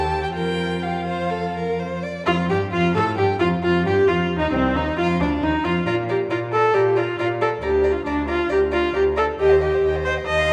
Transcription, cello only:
0.00 0.33 D#2 medium
0.34 2.02 F2 medium
2.26 2.51 F2 medium
2.49 2.71 G2 medium
2.72 2.96 F2 medium
2.94 3.18 A2 medium
3.16 3.39 G2 medium
3.40 3.62 F2 medium
3.62 3.86 F2 medium
3.85 4.06 G2 medium
4.07 4.36 F2 medium
4.37 4.43 D#2 medium
4.52 4.76 C2 medium
4.74 4.96 D#2 medium
4.97 5.22 F2 medium
5.20 5.42 D2 medium
5.42 5.50 D#2 medium
5.65 5.86 F2 medium
5.87 6.26 A#2 medium
6.31 6.70 A#2 medium
6.75 7.14 A#2 medium
7.19 7.58 A#2 medium
7.62 8.01 D2 medium
8.06 8.46 D2 medium
8.50 8.90 D2 medium
8.95 9.34 D2 medium
9.39 9.78 D#2 medium
9.83 10.22 D#2 medium
10.26 10.52 D#2 medium

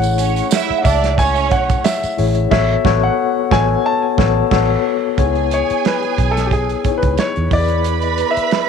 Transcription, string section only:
0.18 0.45 C#4 medium
0.18 0.45 C#5 medium
0.52 0.78 E4 loud
0.52 0.78 E5 loud
0.84 1.11 D4 medium
0.84 1.11 D5 loud
1.18 1.81 C#4 loud
1.18 1.81 C#5 loud
5.19 7.14 G#4 medium
5.19 7.14 G#5 medium
7.51 8.68 B4 medium
7.51 8.68 B5 medium

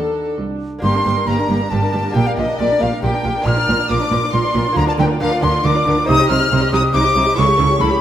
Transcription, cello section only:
0.00 0.36 D#2 medium
0.39 0.80 C2 medium
0.83 0.91 G2 medium
1.05 1.13 G2 medium
1.27 1.35 G2 medium
1.49 1.57 G2 medium
1.72 1.80 G2 medium
1.93 2.01 G2 medium
2.15 2.23 A#2 medium
2.37 2.45 A#2 medium
2.59 2.67 A#2 medium
2.81 2.89 A#2 medium
3.03 3.11 A#2 medium
3.24 3.32 A#2 medium
3.46 3.54 A#2 medium
3.67 3.75 A#2 medium
3.89 3.97 A#2 medium
4.11 4.19 A#2 medium
4.33 4.41 A#2 medium
4.55 4.63 A#2 medium
4.76 4.84 D3 medium
4.98 5.06 D3 medium
5.21 5.29 D3 medium
5.42 5.50 D3 medium
5.64 5.72 D3 medium
5.87 5.95 D3 medium
6.08 6.16 C3 medium
6.30 6.38 C3 medium
6.51 6.59 C3 medium
6.73 6.81 C3 medium
6.94 7.02 C3 medium
7.16 7.24 C3 medium
7.38 7.46 C#3 medium
7.59 7.67 C#3 medium
7.80 7.88 C#3 medium

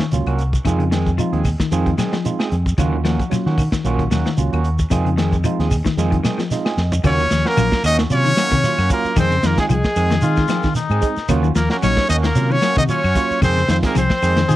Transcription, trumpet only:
7.06 7.49 C#5 loud
7.47 7.85 A#4 loud
7.86 7.97 D#5 loud
8.13 8.88 C#5 loud
8.92 9.16 A#4 medium
9.19 9.48 C5 loud
9.46 9.59 A#4 medium
9.60 9.65 G#4 medium
9.71 10.47 G#4 medium
11.56 11.70 A#4 medium
11.71 11.77 A#4 medium
11.83 12.08 C#5 loud
12.10 12.16 D#5 loud
12.25 12.53 A#4 medium
12.51 12.77 C#5 loud
12.78 12.83 D#5 loud
12.90 13.39 C#5 medium
13.43 13.68 C5 loud
13.71 13.77 C5 medium
13.85 13.96 A#4 medium
13.99 14.55 C5 medium

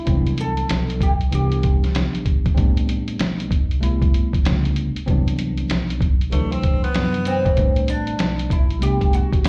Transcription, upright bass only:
0.07 0.67 C2 loud
0.70 1.29 B1 loud
1.33 1.92 C2 loud
1.95 2.43 A#1 medium
2.46 muted upright bass stroke soft
2.58 3.17 A1 loud
3.20 3.79 B1 medium
3.82 4.42 C2 medium
4.45 4.93 C#2 loud
4.96 muted upright bass stroke soft
5.08 5.67 C2 loud
5.69 6.29 B1 medium
6.32 6.92 D2 medium
6.95 7.54 F#2 medium
7.57 8.17 A1 loud
8.19 8.79 B1 medium
8.82 9.42 C2 medium
9.45 9.49 C#2 medium

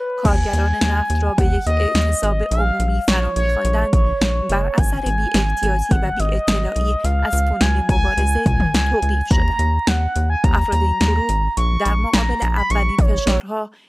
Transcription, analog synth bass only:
0.25 0.45 D#2 loud
0.53 0.73 D#2 loud
0.82 1.01 D#2 loud
1.10 1.30 D#2 medium
1.38 1.58 D#2 loud
1.66 1.86 D#2 loud
1.95 2.15 D#2 loud
2.23 2.43 G#1 medium
2.51 2.71 A#1 loud
2.80 2.99 A#1 medium
3.08 3.28 A#1 loud
3.36 3.56 A#1 medium
3.65 3.84 A#1 loud
3.93 4.13 A#1 loud
4.21 4.41 A#1 loud
4.49 4.69 F#1 medium
4.78 4.98 G#1 loud
5.06 5.26 G#1 loud
5.34 5.54 G#1 loud
5.63 5.83 G#1 medium
5.91 6.11 G#1 loud
6.19 6.39 G#1 loud
6.48 6.67 G#1 loud
6.76 6.96 B1 medium
7.04 7.24 C#2 loud
7.33 7.52 C#2 loud
7.61 7.81 C#2 loud
7.89 8.09 C#2 medium
8.17 8.37 C#2 loud
8.46 8.66 C#2 loud
8.74 8.94 C#2 loud
9.02 9.22 C#2 loud
9.31 9.51 D#2 loud
9.59 9.79 D#2 loud
9.87 10.07 D#2 loud
10.16 10.36 D#2 medium
10.44 10.64 D#2 loud
10.72 10.92 D#2 loud
11.01 11.20 D#2 loud
11.29 11.49 G#1 loud
11.57 11.77 A#1 loud
11.86 12.05 A#1 medium
12.14 12.34 A#1 loud
12.42 12.62 A#1 medium
12.70 12.90 A#1 loud
12.99 13.18 A#1 loud
13.27 13.40 A#1 loud

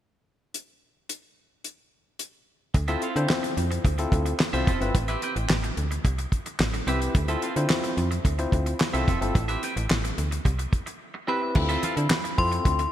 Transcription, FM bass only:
2.75 2.96 D2 loud
3.16 3.27 D3 loud
3.57 3.79 F2 medium
3.85 4.06 D2 medium
4.12 4.34 D2 loud
4.53 4.64 C2 medium
4.67 4.78 F1 medium
4.81 4.92 G1 medium
4.95 5.16 A1 loud
5.36 5.47 A1 loud
5.50 5.71 A1 loud
5.77 5.99 D2 medium
6.05 6.27 C2 medium
6.60 6.82 A1 medium
6.87 7.09 C2 medium
7.15 7.37 D2 loud
7.56 7.67 D3 medium
7.97 8.19 F2 loud
8.25 8.47 D2 medium
8.52 8.74 D2 loud
8.94 9.05 C2 medium
9.08 9.19 F1 medium
9.22 9.32 G1 medium
9.35 9.57 A1 loud
9.77 9.87 A1 loud
9.90 10.12 A1 loud
10.18 10.40 D2 medium
10.45 10.67 C2 loud
11.55 11.77 D2 loud
11.97 12.08 D3 loud
12.38 12.60 F2 loud
12.65 12.87 D2 medium

